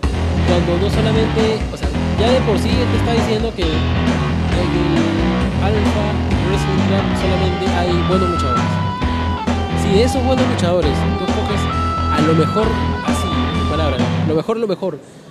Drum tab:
CC |----------------|----------------|x---------------|----------------|
HH |o---o---o---o---|o---o---o---o---|----o---o---o---|o---o---o-------|
SD |----o-------o---|----o-------o---|----o-------o---|----o-------o---|
T1 |----------------|----------------|----------------|-------------o--|
T2 |----------------|----------------|----------------|--------------o-|
FT |----------------|----------------|----------------|---------------o|
BD |o-------o-o---o-|o-------o-o---o-|o-------o-o---o-|o-------o-o-----|

CC |x---------------|----------------|----------------|----------------|
HH |----o---o---o---|o---o---o---o---|o---o---o---o---|o---o---o---o---|
SD |----o-------o---|----o-------o---|----o-------o---|----o-------o---|
T1 |----------------|----------------|----------------|----------------|
T2 |----------------|----------------|----------------|----------------|
FT |----------------|----------------|----------------|----------------|
BD |o---------------|o---------------|o---------------|o---------------|